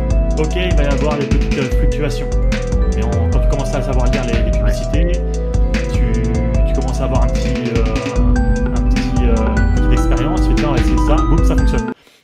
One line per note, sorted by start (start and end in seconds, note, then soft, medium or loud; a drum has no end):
0.00 1.68 C3 medium
0.00 1.68 A3 medium
0.00 4.90 B3 medium
0.00 1.68 E4 medium
0.10 0.68 A1 loud
0.10 0.29 E5 loud
0.10 kick loud
0.10 closed hi-hat medium
0.30 0.49 F#5 medium
0.30 closed hi-hat medium
0.37 closed hi-hat medium
0.44 closed hi-hat medium
0.51 0.79 E5 medium
0.51 closed hi-hat medium
0.71 1.09 A1 loud
0.71 kick loud
0.71 closed hi-hat medium
0.77 0.90 C5 medium
0.77 closed hi-hat medium
0.84 closed hi-hat soft
0.91 1.10 B4 medium
0.91 snare medium
0.91 closed hi-hat medium
0.98 snare medium
0.98 closed hi-hat medium
1.04 closed hi-hat soft
1.11 1.49 A4 medium
1.11 snare medium
1.21 snare medium
1.31 1.50 A1 loud
1.31 kick loud
1.31 snare medium
1.31 closed hi-hat medium
1.41 snare medium
1.51 1.70 B4 medium
1.51 snare loud
1.51 closed hi-hat soft
1.51 open hi-hat medium
1.58 snare medium
1.58 closed hi-hat medium
1.65 closed hi-hat medium
1.71 2.29 E1 loud
1.71 4.90 E3 medium
1.71 4.90 G3 medium
1.71 4.90 G4 medium
1.71 1.90 B4 loud
1.71 kick loud
1.71 closed hi-hat medium
1.92 2.11 A4 medium
1.92 closed hi-hat medium
2.11 2.40 B4 medium
2.11 closed hi-hat medium
2.32 2.70 E1 loud
2.32 kick medium
2.32 closed hi-hat medium
2.42 2.52 C5 medium
2.52 2.81 B4 medium
2.52 snare loud
2.52 clap loud
2.52 closed hi-hat medium
2.57 closed hi-hat medium
2.62 closed hi-hat medium
2.67 closed hi-hat medium
2.72 3.11 B1 loud
2.72 kick medium
2.72 closed hi-hat medium
2.82 3.10 A4 medium
2.92 closed hi-hat medium
3.02 closed hi-hat soft
3.12 3.32 E2 loud
3.12 3.31 B4 medium
3.12 closed hi-hat medium
3.32 3.90 E1 loud
3.32 3.52 D#5 medium
3.32 kick loud
3.32 closed hi-hat medium
3.52 3.71 E5 medium
3.52 closed hi-hat medium
3.59 closed hi-hat medium
3.66 closed hi-hat soft
3.73 4.01 D#5 medium
3.73 closed hi-hat medium
3.93 4.32 E1 loud
3.93 kick loud
3.93 closed hi-hat soft
4.00 4.31 E5 medium
4.00 closed hi-hat medium
4.06 closed hi-hat medium
4.13 snare loud
4.13 clap loud
4.13 closed hi-hat medium
4.18 closed hi-hat medium
4.23 closed hi-hat medium
4.28 closed hi-hat medium
4.33 4.52 B1 loud
4.33 4.52 D#5 medium
4.33 kick medium
4.33 snare medium
4.33 clap medium
4.53 4.92 E1 loud
4.53 4.72 D#5 medium
4.53 kick loud
4.53 closed hi-hat medium
4.73 4.92 E5 medium
4.73 closed hi-hat soft
4.73 open hi-hat medium
4.84 closed hi-hat medium
4.94 5.52 A1 loud
4.94 8.13 C3 medium
4.94 8.12 A3 medium
4.94 8.13 B3 medium
4.94 8.13 E4 medium
4.94 5.13 C5 loud
4.94 kick loud
4.94 closed hi-hat medium
5.14 5.33 A4 medium
5.14 closed hi-hat medium
5.34 5.62 B4 medium
5.34 closed hi-hat medium
5.54 5.86 A1 loud
5.54 kick loud
5.54 closed hi-hat medium
5.64 5.73 C5 medium
5.74 6.02 B4 medium
5.74 snare loud
5.74 clap medium
5.74 closed hi-hat medium
5.79 closed hi-hat medium
5.84 5.94 G1 loud
5.84 closed hi-hat medium
5.89 closed hi-hat soft
5.94 6.33 A1 loud
5.94 kick medium
5.94 closed hi-hat medium
6.04 6.32 A4 medium
6.14 closed hi-hat medium
6.24 closed hi-hat soft
6.34 6.54 A1 loud
6.34 6.53 C5 medium
6.34 closed hi-hat medium
6.54 7.13 A1 loud
6.54 6.74 E5 loud
6.54 kick loud
6.54 closed hi-hat medium
6.74 6.94 F#5 medium
6.74 closed hi-hat soft
6.81 closed hi-hat medium
6.88 closed hi-hat medium
6.95 7.23 E5 medium
6.95 closed hi-hat medium
7.15 7.54 A1 loud
7.15 kick loud
7.15 closed hi-hat medium
7.22 7.34 C5 medium
7.22 closed hi-hat medium
7.28 closed hi-hat soft
7.35 7.54 B4 medium
7.35 snare medium
7.35 closed hi-hat medium
7.42 snare medium
7.42 closed hi-hat medium
7.49 closed hi-hat soft
7.55 7.93 A4 medium
7.55 snare medium
7.65 snare medium
7.75 7.95 A1 loud
7.75 kick loud
7.75 snare medium
7.75 closed hi-hat medium
7.86 snare medium
7.96 8.15 B4 medium
7.96 snare loud
7.96 closed hi-hat soft
7.96 open hi-hat medium
8.02 snare medium
8.02 closed hi-hat medium
8.09 closed hi-hat medium
8.16 8.35 E1 loud
8.16 11.35 E3 medium
8.16 11.35 G3 medium
8.16 11.35 B3 medium
8.16 8.35 B3 loud
8.16 11.35 G4 medium
8.16 8.55 B4 medium
8.16 kick loud
8.16 closed hi-hat medium
8.16 impact medium
8.36 8.57 E1 loud
8.36 8.55 A3 medium
8.36 9.16 G5 medium
8.36 8.55 G6 medium
8.36 kick medium
8.36 closed hi-hat medium
8.55 8.75 G1 loud
8.55 8.84 B3 medium
8.55 8.95 B4 medium
8.55 closed hi-hat medium
8.66 cross-stick medium
8.76 9.15 E1 loud
8.76 kick loud
8.76 closed hi-hat medium
8.86 8.96 C4 medium
8.96 9.25 B3 medium
8.96 9.75 B4 medium
8.96 snare loud
8.96 clap loud
8.96 closed hi-hat medium
9.16 9.55 B1 loud
9.16 9.97 G5 medium
9.16 kick loud
9.16 closed hi-hat medium
9.26 9.55 A3 medium
9.36 10.37 B5 medium
9.36 closed hi-hat medium
9.47 cross-stick medium
9.57 9.76 E2 loud
9.57 9.76 B3 medium
9.57 9.76 F#6 medium
9.57 10.57 B6 medium
9.57 kick loud
9.57 closed hi-hat medium
9.76 9.96 E1 loud
9.76 9.96 D#4 medium
9.76 10.16 B4 medium
9.76 kick loud
9.76 closed hi-hat medium
9.96 10.36 E1 loud
9.96 10.16 E4 medium
9.96 10.76 G5 medium
9.96 10.16 E6 medium
9.96 kick medium
9.96 closed hi-hat medium
10.17 10.45 D#4 medium
10.17 10.55 B4 medium
10.17 closed hi-hat medium
10.37 10.76 E1 loud
10.37 kick loud
10.37 closed hi-hat medium
10.47 10.76 E4 medium
10.57 11.37 B4 medium
10.57 snare loud
10.57 clap loud
10.57 closed hi-hat medium
10.77 10.97 B1 loud
10.77 10.97 D#4 loud
10.77 11.38 G5 medium
10.77 kick loud
10.77 snare medium
10.77 clap medium
10.77 closed hi-hat medium
10.88 snare medium
10.97 11.17 E1 loud
10.97 11.17 D#4 medium
10.97 11.38 B5 loud
10.97 kick loud
10.97 closed hi-hat medium
11.08 cross-stick medium
11.17 11.37 E1 loud
11.17 11.36 E4 medium
11.17 11.37 D#6 medium
11.17 11.38 B6 medium
11.17 kick loud
11.17 closed hi-hat medium
11.38 11.57 A1 loud
11.38 11.92 B2 medium
11.38 11.92 C3 medium
11.38 11.92 A3 medium
11.38 11.57 C4 loud
11.38 11.92 E4 medium
11.38 11.92 B4 medium
11.38 kick loud
11.38 closed hi-hat medium
11.58 11.77 A1 loud
11.58 11.77 A3 medium
11.58 11.92 A5 medium
11.58 11.77 G6 medium
11.58 kick medium
11.58 closed hi-hat medium
11.78 11.92 B3 medium
11.78 11.92 A4 medium
11.78 closed hi-hat medium
11.88 cross-stick medium